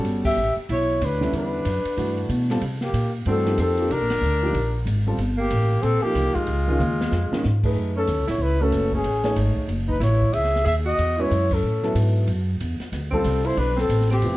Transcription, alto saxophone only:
0.25 G4
0.70 E4
1.02 D4
1.35 D4
2.83 A#3
3.27 C4
3.60 C4
3.91 D4
5.37 A#3
5.82 C4
6.02 A#3
6.34 G#3
7.97 C#4
8.27 E4
8.41 E4
8.60 C#4
8.94 C#4
9.88 D#4
10.00 E4
10.33 G#4
10.64 G#4
10.85 F#4
11.17 E4
11.52 C#4
13.11 C4
13.45 E4
13.57 D4
13.76 C4
14.11 C4

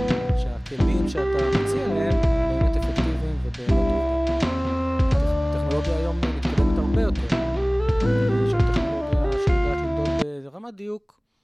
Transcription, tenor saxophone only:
Already playing: B3
1.18 G4
1.90 E4
3.71 E4
4.43 C4
5.15 D4
7.33 E4
7.57 G4
7.80 A4
8.06 B4
8.29 G4
8.53 F4
8.78 E4
9.01 D4
9.25 G4
9.49 F4
9.85 E4

